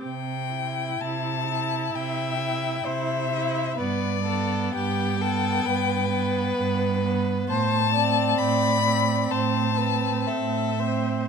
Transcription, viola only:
\new Staff \with { instrumentName = "Viola" } { \time 4/4 \key c \major \tempo 4 = 65 r8 e'4 e'4 e'4 e'8 | b8 b4 b4 b4 b8 | r8 c'4 c'4 c'4 c'8 | }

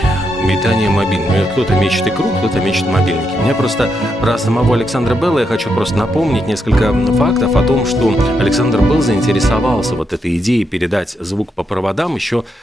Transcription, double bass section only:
\new Staff \with { instrumentName = "Double bass section" } { \clef bass \time 4/4 \key fis \phrygian \tempo 4 = 72 fis,,16 r16 fis,,16 r16 fis,,16 r16 fis,,16 r16 fis,,16 r8. fis,,16 r16 fis,,16 r16 | a,,16 r16 a,,16 r16 a,,16 r16 a,,16 r16 fis,,16 r8. fis,,16 r16 fis,,16 r16 | \key b \minor b,,16 r16 b,,16 r16 b,,16 r16 b,,16 r16 b,,16 r16 b,,16 r16 b,,16 r16 b,,16 r16 | }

